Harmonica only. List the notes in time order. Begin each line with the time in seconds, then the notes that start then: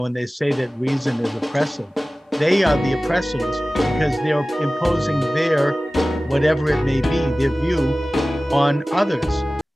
2.71 F#4
3.08 B4
3.44 D#5
3.82 F#5
4.18 G#5
4.54 D#5
6.72 F#4 G#4 B4
8.91 F#4 G#4 B4
9.29 G#4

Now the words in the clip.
when they say that reason is oppressive they are the oppressors because they're imposing their whatever it may be their view on others